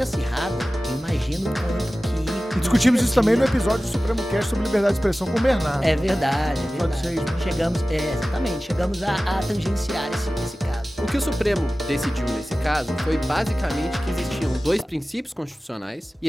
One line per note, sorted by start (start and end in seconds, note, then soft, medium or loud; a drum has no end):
0.02 0.11 A#1 medium
0.02 closed hi-hat soft
0.02 tambourine soft
0.13 0.26 A#3 medium
0.13 0.26 F4 medium
0.13 0.26 A4 medium
0.13 0.26 A#4 medium
0.13 0.26 D5 loud
0.13 kick loud
0.13 closed hi-hat medium
0.13 tambourine soft
0.26 closed hi-hat soft
0.26 tambourine soft
0.37 0.71 A#3 medium
0.37 0.71 F4 medium
0.37 0.71 A4 medium
0.37 0.71 A#4 medium
0.37 0.71 D5 loud
0.37 open hi-hat loud
0.37 tambourine medium
0.50 0.58 A#1 medium
0.50 tambourine soft
0.61 kick loud
0.61 clap loud
0.61 closed hi-hat medium
0.61 tambourine soft
0.74 0.92 A#3 medium
0.74 0.92 F4 medium
0.74 0.92 A4 medium
0.74 0.92 A#4 medium
0.74 0.92 D5 loud
0.74 closed hi-hat soft
0.74 tambourine soft
0.84 open hi-hat medium
0.84 tambourine medium
0.98 tambourine soft
1.08 1.19 A1 loud
1.08 1.21 A3 medium
1.08 1.21 F4 medium
1.08 1.21 A4 medium
1.08 1.21 C5 medium
1.08 1.21 D#5 medium
1.08 kick loud
1.08 closed hi-hat medium
1.08 tambourine medium
1.21 cross-stick medium
1.21 closed hi-hat soft
1.21 tambourine soft
1.32 open hi-hat loud
1.32 tambourine medium
1.45 1.54 D2 medium
1.45 1.66 A3 medium
1.45 1.66 F4 medium
1.45 1.66 A4 medium
1.45 1.66 C5 medium
1.45 1.66 D#5 medium
1.45 closed hi-hat soft
1.45 tambourine soft
1.56 kick loud
1.56 clap loud
1.56 closed hi-hat medium
1.56 tambourine medium
1.69 1.79 A3 medium
1.69 1.79 F4 medium
1.69 1.79 A4 medium
1.69 1.79 C5 medium
1.69 1.79 D#5 loud
1.69 closed hi-hat soft
1.69 tambourine soft
1.80 1.90 A1 medium
1.80 open hi-hat medium
1.80 tambourine loud
1.92 2.01 A1 medium
1.92 closed hi-hat medium
1.92 tambourine soft
2.03 2.16 A3 medium
2.03 2.16 F4 medium
2.03 2.16 A4 medium
2.03 2.16 C5 medium
2.03 2.16 D#5 loud
2.03 kick loud
2.03 closed hi-hat medium
2.03 tambourine soft
2.17 closed hi-hat soft
2.17 tambourine soft
2.27 2.61 A3 medium
2.27 2.61 F4 medium
2.27 2.61 A4 medium
2.27 2.61 C5 medium
2.27 2.61 D#5 loud
2.27 clap medium
2.27 open hi-hat loud
2.27 tambourine loud
2.41 tambourine soft
2.51 kick loud
2.51 clap loud
2.51 closed hi-hat medium
2.51 tambourine soft
2.64 2.82 A#3 medium
2.64 2.82 F4 medium
2.64 2.82 A4 medium
2.64 2.82 A#4 medium
2.64 2.82 D5 loud
2.64 closed hi-hat soft
2.64 tambourine soft
2.74 2.85 A#1 medium
2.74 open hi-hat medium
2.74 tambourine loud
2.88 tambourine soft
2.99 3.09 A#1 medium
2.99 3.11 A#3 medium
2.99 3.11 F4 medium
2.99 3.11 A4 medium
2.99 3.11 A#4 medium
2.99 3.11 D5 medium
2.99 kick loud
2.99 closed hi-hat medium
2.99 tambourine medium
3.12 cross-stick medium
3.12 closed hi-hat soft
3.12 tambourine soft
3.23 open hi-hat loud
3.23 tambourine loud
3.36 3.44 D2 medium
3.36 3.56 A#3 medium
3.36 3.56 F4 medium
3.36 3.56 A4 medium
3.36 3.56 A#4 medium
3.36 3.56 D5 medium
3.36 closed hi-hat soft
3.36 tambourine soft
3.46 kick loud
3.46 clap loud
3.46 closed hi-hat medium
3.46 tambourine medium
3.59 3.70 A#3 loud
3.59 3.70 F4 medium
3.59 3.70 A4 medium
3.59 3.70 A#4 medium
3.59 3.70 D5 loud
3.59 closed hi-hat soft
3.59 tambourine soft
3.70 3.81 A#1 medium
3.70 cross-stick medium
3.70 open hi-hat medium
3.70 tambourine loud
3.83 3.92 A#1 medium
3.83 closed hi-hat soft
3.83 tambourine soft
3.94 4.07 A#3 medium
3.94 4.07 F4 medium
3.94 4.07 A4 medium
3.94 4.07 A#4 medium
3.94 4.07 D5 loud
3.94 kick loud
3.94 closed hi-hat medium
3.94 tambourine medium
4.07 closed hi-hat soft
4.07 tambourine soft
4.17 4.52 A#3 medium
4.17 4.52 F4 medium
4.17 4.52 A4 medium
4.17 4.52 A#4 medium
4.17 4.52 D5 loud
4.17 open hi-hat loud
4.17 tambourine medium
4.30 4.39 A#1 medium
4.30 tambourine soft
4.41 kick loud
4.41 clap loud
4.41 closed hi-hat medium
4.41 tambourine medium
4.54 4.72 C4 medium
4.54 4.72 G4 medium
4.54 4.72 A#4 medium
4.54 4.72 C5 medium
4.54 4.72 D#5 loud
4.54 closed hi-hat soft
4.54 tambourine soft
4.65 open hi-hat medium
4.65 tambourine medium
4.78 tambourine soft
4.89 5.00 C2 medium
4.89 5.02 C4 medium
4.89 5.02 G4 medium
4.89 5.02 A#4 medium
4.89 5.02 C5 medium
4.89 5.02 D#5 medium
4.89 kick loud
4.89 closed hi-hat medium
4.89 tambourine medium
5.02 cross-stick medium
5.02 closed hi-hat soft
5.02 tambourine soft
5.13 open hi-hat loud
5.13 tambourine medium
5.25 5.35 F2 medium
5.25 5.47 C4 medium
5.25 5.47 G4 medium
5.25 5.47 A#4 medium
5.25 5.47 C5 medium
5.25 5.47 D#5 medium
5.25 closed hi-hat soft
5.25 tambourine soft
5.37 kick loud
5.37 clap loud
5.37 closed hi-hat medium
5.37 tambourine medium
5.50 5.60 C4 medium
5.50 5.60 G4 medium
5.50 5.60 A#4 medium
5.50 5.60 C5 medium
5.50 5.60 D#5 loud
5.50 closed hi-hat soft
5.50 tambourine soft
5.60 5.71 C2 medium
5.60 open hi-hat medium
5.60 tambourine medium
5.74 5.82 C2 medium
5.74 closed hi-hat soft
5.74 tambourine soft
5.84 6.04 C2 loud
5.84 5.97 C4 medium
5.84 5.97 G4 medium
5.84 5.97 A#4 medium
5.84 5.97 C5 medium
5.84 5.97 D#5 loud
5.84 kick loud
5.84 closed hi-hat medium
5.84 tambourine soft
5.98 closed hi-hat soft
5.98 tambourine soft
6.08 6.19 A#1 loud
6.08 6.42 C4 medium
6.08 6.42 G4 medium
6.08 6.42 A#4 medium
6.08 6.42 C5 medium
6.08 6.42 F5 loud
6.08 clap medium
6.08 open hi-hat loud
6.08 tambourine medium
6.21 closed hi-hat soft
6.21 tambourine soft
6.32 kick loud
6.32 clap loud
6.32 closed hi-hat medium
6.32 tambourine soft
6.45 6.77 C4 medium
6.45 6.77 G4 medium
6.45 6.77 A#4 medium
6.45 6.77 C5 medium
6.45 6.77 D#5 medium
6.45 closed hi-hat soft
6.45 tambourine soft
6.55 6.66 F2 medium
6.55 open hi-hat medium
6.55 tambourine medium
6.69 closed hi-hat soft
6.69 tambourine soft
6.80 6.90 A#1 medium
6.80 6.92 A#3 medium
6.80 6.92 F4 medium
6.80 6.92 A4 medium
6.80 6.92 A#4 medium
6.80 6.92 D5 medium
6.80 kick loud
6.80 closed hi-hat medium
6.80 tambourine medium
6.93 cross-stick medium
6.93 closed hi-hat soft
6.93 tambourine soft
7.03 open hi-hat loud
7.03 tambourine medium
7.16 7.25 D2 loud
7.16 7.37 A#3 medium
7.16 7.37 F4 medium
7.16 7.37 A4 medium
7.16 7.37 A#4 medium
7.16 7.37 D5 medium
7.16 closed hi-hat soft
7.16 tambourine soft
7.27 kick loud
7.27 clap loud
7.27 closed hi-hat medium
7.27 tambourine soft
7.40 7.51 A#3 medium
7.40 7.51 F4 medium
7.40 7.51 A4 medium
7.40 7.51 A#4 medium
7.40 7.51 D5 loud
7.40 closed hi-hat soft
7.40 tambourine soft
7.51 7.62 A#1 medium
7.51 cross-stick medium
7.51 open hi-hat medium
7.51 tambourine medium
7.64 7.73 A#1 medium
7.64 closed hi-hat soft
7.64 tambourine soft
7.75 7.88 A#3 loud
7.75 7.88 F4 medium
7.75 7.88 A4 medium
7.75 7.88 A#4 medium
7.75 7.88 D5 loud
7.75 kick loud
7.75 closed hi-hat medium
7.75 tambourine soft
7.88 closed hi-hat soft
7.88 tambourine soft
7.99 8.33 A#3 medium
7.99 8.33 F4 medium
7.99 8.33 A4 medium
7.99 8.33 A#4 medium
7.99 8.33 D5 loud
7.99 open hi-hat loud
7.99 tambourine medium
8.12 8.20 A#1 medium
8.12 tambourine soft
8.22 kick loud
8.22 clap loud
8.22 closed hi-hat medium
8.22 tambourine medium
8.36 8.53 A#3 medium
8.36 8.53 F4 medium
8.36 8.53 A4 medium
8.36 8.53 A#4 medium
8.36 8.53 D5 medium
8.36 closed hi-hat soft
8.36 tambourine soft
8.46 open hi-hat medium
8.46 tambourine loud
8.59 tambourine soft
8.70 8.81 A1 medium
8.70 8.83 A3 medium
8.70 8.83 F4 medium
8.70 8.83 A4 medium
8.70 8.83 C5 medium
8.70 8.83 D#5 medium
8.70 kick loud
8.70 closed hi-hat medium
8.70 tambourine medium
8.83 cross-stick medium
8.83 closed hi-hat soft
8.83 tambourine soft
8.94 open hi-hat loud
8.94 tambourine medium
9.07 9.16 D2 loud
9.07 9.28 A3 medium
9.07 9.28 F4 medium
9.07 9.28 A4 medium
9.07 9.28 C5 medium
9.07 9.28 D#5 medium
9.07 closed hi-hat soft
9.07 tambourine soft
9.17 kick loud
9.17 clap loud
9.17 closed hi-hat medium
9.17 tambourine soft
9.30 9.41 A3 medium
9.30 9.41 F4 medium
9.30 9.41 A4 medium
9.30 9.41 C5 medium
9.30 9.41 D#5 loud
9.30 closed hi-hat soft
9.30 tambourine soft
9.42 9.52 A1 medium
9.42 open hi-hat medium
9.42 tambourine medium
9.55 9.63 A1 medium
9.55 closed hi-hat soft
9.55 tambourine soft
9.65 9.78 A3 medium
9.65 9.78 F4 medium
9.65 9.78 A4 medium
9.65 9.78 C5 medium
9.65 9.78 D#5 loud
9.65 kick loud
9.65 closed hi-hat medium
9.65 tambourine soft
9.79 closed hi-hat soft
9.79 tambourine soft
9.89 10.23 A3 medium
9.89 10.23 F4 medium
9.89 10.23 A4 medium
9.89 10.23 C5 medium
9.89 10.23 D#5 loud
9.89 clap medium
9.89 open hi-hat loud
9.89 tambourine medium
10.02 tambourine soft
10.13 kick loud
10.13 clap loud
10.13 closed hi-hat medium
10.13 tambourine medium
10.26 10.44 A#3 medium
10.26 10.44 F4 medium
10.26 10.44 A4 medium
10.26 10.44 A#4 medium
10.26 10.44 D5 loud
10.26 closed hi-hat soft
10.26 tambourine soft
10.37 10.47 A#1 medium
10.37 open hi-hat medium
10.37 tambourine medium
10.50 tambourine soft
10.60 10.71 A#1 medium
10.60 10.73 A#3 medium
10.60 10.73 F4 medium
10.60 10.73 A4 medium
10.60 10.73 A#4 medium
10.60 10.73 D5 medium
10.60 kick loud
10.60 closed hi-hat medium
10.60 tambourine medium
10.73 cross-stick medium
10.73 closed hi-hat medium
10.73 tambourine soft
10.84 open hi-hat loud
10.84 tambourine medium
10.98 11.06 D2 medium
10.98 11.18 A#3 medium
10.98 11.18 F4 medium
10.98 11.18 A4 medium
10.98 11.18 A#4 medium
10.98 11.18 D5 medium
10.98 closed hi-hat soft
10.98 tambourine soft
11.08 kick loud
11.08 clap loud
11.08 closed hi-hat medium
11.08 tambourine soft
11.21 11.32 A#3 medium
11.21 11.32 F4 medium
11.21 11.32 A4 medium
11.21 11.32 A#4 medium
11.21 11.32 D5 loud
11.21 closed hi-hat soft
11.21 tambourine soft
11.32 11.43 A#1 medium
11.32 cross-stick medium
11.32 open hi-hat medium
11.32 tambourine medium
11.45 11.54 A#1 medium
11.45 closed hi-hat medium
11.45 tambourine soft
11.56 11.69 A#3 medium
11.56 11.69 F4 medium
11.56 11.69 A4 medium
11.56 11.69 A#4 medium
11.56 11.69 D5 loud
11.56 kick loud
11.56 closed hi-hat medium
11.56 tambourine soft
11.69 closed hi-hat soft
11.69 tambourine soft
11.80 12.14 A#3 medium
11.80 12.14 F4 medium
11.80 12.14 A4 medium
11.80 12.14 A#4 medium
11.80 12.14 D5 loud
11.80 open hi-hat loud
11.80 tambourine medium
11.93 12.01 A#1 medium
11.93 tambourine soft
12.03 kick loud
12.03 clap loud
12.03 closed hi-hat medium
12.03 tambourine soft
12.17 12.34 C4 medium
12.17 12.34 G4 medium
12.17 12.34 A#4 medium
12.17 12.34 C5 medium
12.17 12.34 D#5 loud
12.17 closed hi-hat soft
12.17 tambourine soft
12.27 open hi-hat medium
12.27 tambourine medium
12.41 tambourine soft
12.51 12.62 C2 loud
12.51 12.64 C4 medium
12.51 12.64 G4 medium
12.51 12.64 A#4 medium
12.51 12.64 C5 medium
12.51 12.64 D#5 medium
12.51 kick loud
12.51 closed hi-hat medium
12.51 tambourine soft
12.64 cross-stick medium
12.64 closed hi-hat medium
12.64 tambourine soft
12.75 open hi-hat loud
12.75 tambourine medium
12.88 12.97 F2 loud
12.88 13.09 C4 medium
12.88 13.09 G4 medium
12.88 13.09 A#4 medium
12.88 13.09 C5 medium
12.88 13.09 D#5 medium
12.88 closed hi-hat soft
12.88 tambourine soft
12.99 kick loud
12.99 clap loud
12.99 closed hi-hat medium
12.99 tambourine medium
13.12 13.22 C4 medium
13.12 13.22 G4 medium
13.12 13.22 A#4 medium
13.12 13.22 C5 medium
13.12 13.22 D#5 loud
13.12 closed hi-hat soft
13.12 tambourine soft
13.22 13.33 C2 medium
13.22 open hi-hat medium
13.22 tambourine medium
13.35 13.44 C2 medium
13.35 cross-stick medium
13.35 closed hi-hat medium
13.35 tambourine soft
13.46 13.59 C4 medium
13.46 13.59 G4 medium
13.46 13.59 A#4 medium
13.46 13.59 C5 medium
13.46 13.59 D#5 loud
13.46 kick loud
13.46 closed hi-hat medium
13.46 tambourine medium
13.59 closed hi-hat soft
13.59 tambourine soft
13.70 14.04 C4 medium
13.70 14.04 G4 medium
13.70 14.04 A#4 medium
13.70 14.04 C5 medium
13.70 14.04 F5 loud
13.70 kick medium
13.70 clap medium
13.70 open hi-hat loud
13.70 tambourine medium
13.83 closed hi-hat soft
13.83 tambourine soft
13.93 kick loud
13.93 clap loud
13.93 closed hi-hat medium
13.93 tambourine medium
14.07 14.39 C4 medium
14.07 14.39 G4 medium
14.07 14.39 A#4 medium
14.07 14.39 C5 medium
14.07 14.39 D#5 medium
14.07 snare medium
14.07 closed hi-hat soft
14.07 tambourine soft
14.18 14.28 A#1 medium
14.18 snare medium
14.18 open hi-hat medium
14.18 tambourine medium
14.31 14.39 C2 loud
14.31 snare medium
14.31 closed hi-hat soft
14.31 tambourine soft
14.42 14.52 A#1 loud
14.42 14.54 A#3 medium
14.42 14.54 F4 medium
14.42 14.54 A4 medium
14.42 14.54 A#4 medium
14.42 14.54 D5 medium
14.42 kick loud
14.42 closed hi-hat medium
14.42 crash medium
14.42 tambourine soft
14.55 cross-stick medium
14.55 closed hi-hat medium
14.55 tambourine soft
14.65 open hi-hat loud
14.65 tambourine medium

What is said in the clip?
acirrada, eu imagino o quanto que. E discutimos no dia isso também no episódio do Supremo Cast sobre liberdade de expressão com o Bernardo. É verdade, é verdade. seis, né? Chegamos, é, exatamente, chegamos a, a tangenciar esse, esse caso. O que o Supremo decidiu nesse caso foi basicamente que existiam dois princípios constitucionais e